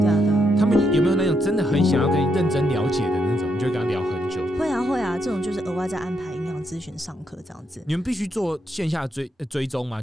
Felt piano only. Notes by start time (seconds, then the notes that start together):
Already playing: C#2 G#2 C#4 F4 G#4
0.74 C#4 F4 G#4
1.71 F#2
1.79 F#3
1.86 C#4
1.93 G#4
2.00 A#4
2.07 G#5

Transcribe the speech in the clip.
对啊，对啊，他们有没有那种真的很想要跟你认真了解的那种，你就跟他聊很久？会啊会啊，这种就是额外再安排营养咨询上课这样子。你们必须做线下追呃追踪吗？